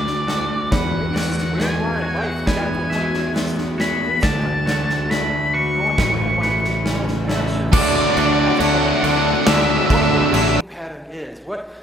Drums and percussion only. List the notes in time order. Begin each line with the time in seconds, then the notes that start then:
0.07 snare
0.28 snare
0.72 kick, snare
1.16 snare
1.38 snare
1.60 snare
2.47 kick, snare
2.91 snare
3.14 snare
3.36 snare
3.58 snare
3.80 snare
4.23 kick, snare
4.67 snare
4.89 snare
5.11 snare
5.98 kick, snare
6.42 snare
6.64 snare
6.86 snare
7.08 snare
7.29 snare
7.73 kick, crash
8.17 crash
8.60 crash
9.04 crash
9.47 snare, crash
9.90 kick, crash
10.34 crash